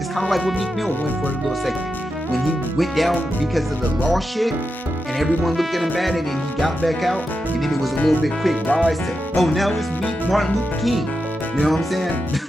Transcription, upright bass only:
X:1
M:4/4
L:1/8
Q:1/4=174
K:A
V:1 name="Upright bass" clef=bass
D,,3 A,,,3 G,,,2- | G,,,3 ^D,,3 C,,2- | C,,3 G,,,3 E,,,2 | z2 E,, z E,, z E,, E,, |
z3 E,,3 E,,2- | E,,3 B,,,3 A,,,2- | A,,,3 E,,3 E,,2- | E,,3 B,,,3 A,,,2- |
A,,,3 E,,3 E,,2 |]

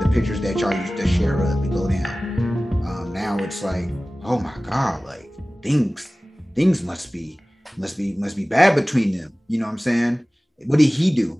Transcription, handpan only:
X:1
M:4/4
L:1/16
Q:"Swing 16ths" 1/4=90
K:Bbm
V:1 name="Handpan"
z A,2 F z B z A A, z F F z A,2 F | z B z A A, z F F z A,2 F z B z A | =A, z F F z A,2 F z c z =A A, z F F | z =A,2 F z c z =A A, z E c z F z e |]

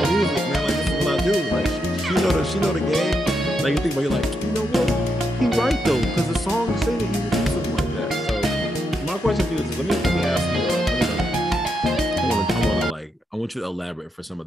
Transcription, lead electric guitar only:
X:1
M:4/4
L:1/16
Q:"Swing 16ths" 1/4=93
K:Fphr
V:1 name="Lead electric guitar"
B d f e8- e2 z3 | z2 e2 d2 z8 z2 | z2 g2 f2 z8 z2 | z2 f2 e2 z8 f =d |
e A c e f g a =a _a c e a b g e f |]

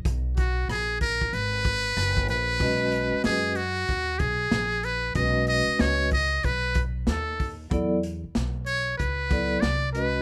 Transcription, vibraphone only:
X:1
M:4/4
L:1/8
Q:"Swing 16ths" 1/4=94
K:B
V:1 name="Vibraphone"
z8 | [G,CFBd]3 z4 z | [G,CFBd]3 z4 z | [F,B,E=A=d] z4 [F,B,EAd] z [G,CFB^d] |]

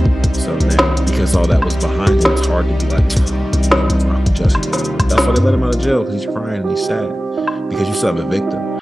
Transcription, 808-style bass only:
X:1
M:4/4
L:1/8
Q:"Swing 16ths" 1/4=164
K:Cm
V:1 name="808-style bass" clef=bass
C,,2 z C,,4- C,,- | C,,2 z C,,4- C,,- | C,,2 z C,,2 C,,2 G,,,- | G,,, z2 C,,2 G,, B,,,2 |
z8 | z8 |]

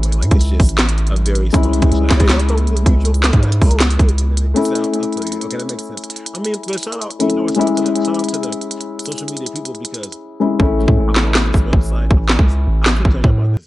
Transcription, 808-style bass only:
X:1
M:4/4
L:1/16
Q:1/4=159
K:Alyd
V:1 name="808-style bass" clef=bass
A,,,2 A,, C,,3 A,,,8- A,,,2 | C,,2 ^B,,, C,, C,,2 C,, C,,4- C,, B,,,2 C,,2- | C,,3 G,,3 C,,4 C,,6 | z16 |
z16 | z16 | z16 | A,,,3 A,, A,,,6 A,,,2 A,,,4 |
A,,,3 C,,3 A,,,4 A,,,2 A,,4 |]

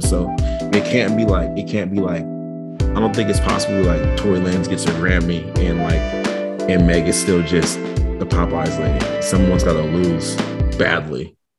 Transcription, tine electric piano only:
X:1
M:4/4
L:1/16
Q:"Swing 16ths" 1/4=87
K:Am
V:1 name="Tine electric piano"
[E,B,DGe]3 [E,B,DGe]3 [E,B,DGe]4 z [E,B,DGe]4- [E,B,DGe] | [A,,E,CDGB]4- [A,,E,CDGB] z [A,,E,CDGc]4 [A,,E,CDGB]6 | [G,DFAB]3 [G,DFAB]3 [G,DFAB]2 [F,CEGA]2 z [F,CEGA]4- [F,CEGA] | [A,,E,CDGB]4- [A,,E,CDGB] z [A,,E,CDGc]4 [A,,E,CDGB]6 |]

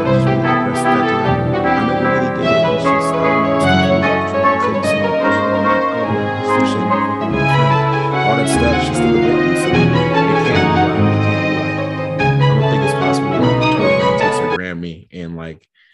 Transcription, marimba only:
X:1
M:3/4
L:1/16
Q:1/4=150
K:Clyd
V:1 name="Marimba"
z12 | z12 | [K:C#m] z12 | z12 |
z12 | z8 C3 E | G2 B2 A2 G2 F3 E | G2 _G2 ^E3 _E E3 G |
G2 B2 A2 G G F2 F2 | D8- D2 z2 | G2 B2 A2 G2 F3 E | B2 d2 c2 B2 A3 G |]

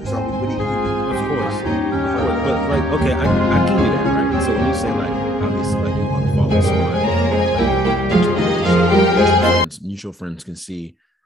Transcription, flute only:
X:1
M:3/4
L:1/16
Q:1/4=112
K:Ab
V:1 name="Flute"
a4 a8 | g8 b4 | a4 a4 g4 | a4 a6 z2 |
[K:Fm] c B2 c d2 c2 B2 B2 | A2 G2 A2 B2 c2 e2 |]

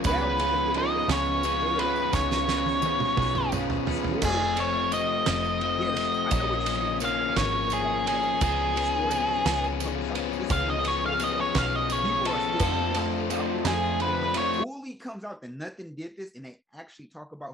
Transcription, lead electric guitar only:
X:1
M:6/8
L:1/16
Q:3/8=57
K:Dbmix
V:1 name="Lead electric guitar"
c4 e2 d4 c2 | d8 z4 | A2 d2 e8- | e4 f2 d2 A2 A2 |
A6- A z4 z | f e d f e d f e d2 =A2- | =A2 z4 _A2 c2 d2 |]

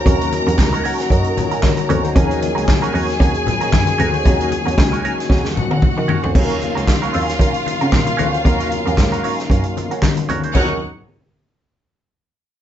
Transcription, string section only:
X:1
M:4/4
L:1/8
Q:"Swing 16ths" 1/4=114
K:Ebm
V:1 name="String section"
[Bb]8 | [Aa]8- | [Aa]4- [Aa] [Gg]3 | [Ff]8- |
[Ff]6- [Ff] z | [Edg] z6 z |]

